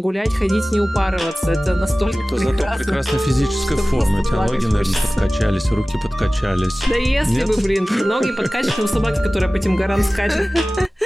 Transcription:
0.26 D2 D6, kick, closed hi-hat
0.49 C5 F6, closed hi-hat
0.73 F6, closed hi-hat
0.96 C2, kick, closed hi-hat
1.19 D5 D6, clap, closed hi-hat
1.25 closed hi-hat
1.31 closed hi-hat
1.37 closed hi-hat
1.43 D3, kick, closed hi-hat
1.55 F6, closed hi-hat
1.66 D2 F6, kick, closed hi-hat
1.90 D2 D6, kick, closed hi-hat
2.13 C2 C6, closed hi-hat
2.37 G4 D#6
2.48 C2, kick
2.60 G6, closed hi-hat
2.83 closed hi-hat
3.07 A4 D#6, clap, closed hi-hat
3.13 closed hi-hat
3.19 closed hi-hat
3.25 closed hi-hat
3.30 C2 G4, kick, closed hi-hat
3.42 D6
3.54 C6, closed hi-hat
3.60 closed hi-hat
3.66 closed hi-hat
3.71 closed hi-hat
3.78 open hi-hat
4.01 G1 A#5, kick, closed hi-hat
4.24 A#4 D6, closed hi-hat
4.48 D6, closed hi-hat
4.71 G1, kick, closed hi-hat
4.94 D5 A#5, clap, closed hi-hat
5.00 closed hi-hat
5.06 closed hi-hat
5.12 closed hi-hat
5.18 D2, kick, closed hi-hat
5.30 D6, closed hi-hat
5.41 G1 D6, kick, closed hi-hat
5.65 G1 C6, kick, closed hi-hat
5.88 D#1 A#5, closed hi-hat
6.12 D#5 D6
6.23 D#1, kick
6.35 D#6, closed hi-hat
6.59 closed hi-hat
6.64 closed hi-hat
6.70 closed hi-hat
6.76 closed hi-hat
6.82 C6, clap, closed hi-hat
6.94 closed hi-hat
7.05 D#1, kick, closed hi-hat
7.17 A#5
7.29 closed hi-hat
7.35 closed hi-hat
7.41 closed hi-hat
7.46 closed hi-hat
7.52 closed hi-hat, open hi-hat
7.64 closed hi-hat
7.76 D6, closed hi-hat
7.99 C5 F6, closed hi-hat
8.23 F6, closed hi-hat
8.46 closed hi-hat
8.69 D5 D6, clap, closed hi-hat
8.75 closed hi-hat
8.81 closed hi-hat
8.87 closed hi-hat
8.93 D3, kick, closed hi-hat
9.05 F6, closed hi-hat
9.16 D2 F6, kick, closed hi-hat
9.40 D2 D6, kick, closed hi-hat
9.63 C2 C6, closed hi-hat
9.87 G4 D#6
9.98 C2, kick
10.10 G6, closed hi-hat
10.33 closed hi-hat
10.57 A4 D#6, clap, closed hi-hat
10.63 closed hi-hat
10.69 closed hi-hat
10.74 closed hi-hat
10.80 C2 G4, kick, closed hi-hat

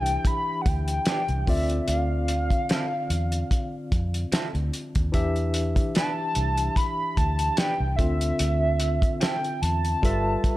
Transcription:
Already playing: C2 E3 D4 G4 E5 A5
0.03 G5, closed hi-hat
0.25 B5, kick, closed hi-hat
0.61 F#5
0.66 D2 G5, kick, closed hi-hat
0.88 closed hi-hat
1.06 E3 B3 D4 G4, snare, closed hi-hat
1.28 C2, closed hi-hat
1.46 D2 D3 C4 F4 D5 E5, kick, open hi-hat
1.70 closed hi-hat
1.88 D2 F5, closed hi-hat
2.28 closed hi-hat
2.50 kick, closed hi-hat
2.69 F3 C4 E4 A4, snare, closed hi-hat
3.10 E2, closed hi-hat
3.32 closed hi-hat
3.51 kick, closed hi-hat
3.92 F2, kick, closed hi-hat
4.14 closed hi-hat
4.32 F3 C4 E4 A4, muted fingered electric bass stroke, snare, closed hi-hat
4.55 D2, closed hi-hat
4.73 closed hi-hat
4.95 D#2, kick, closed hi-hat
5.12 E2 E3 D4 G4 E5, kick, closed hi-hat
5.36 closed hi-hat
5.54 closed hi-hat
5.76 kick, closed hi-hat
5.95 B3 D4 G4 B4 A5, snare, closed hi-hat
6.35 C2, closed hi-hat
6.57 closed hi-hat
6.76 B5, kick, closed hi-hat
7.17 D2 A5, kick, closed hi-hat
7.39 closed hi-hat
7.57 B3 D4 G4 B4 G5, snare, closed hi-hat
7.80 C2
7.96 D2 D3 C4 F4 E5, kick, closed hi-hat
8.01 E5
8.21 closed hi-hat
8.39 D2, closed hi-hat
8.80 closed hi-hat
9.02 kick, closed hi-hat
9.20 F3 C4 E4 A4 G5, snare, closed hi-hat
9.44 closed hi-hat
9.62 E2 A5, closed hi-hat
9.85 closed hi-hat
10.02 G1 G3 F4 A4 B4 E5, kick, closed hi-hat
10.44 muted fingered electric bass stroke, kick, closed hi-hat

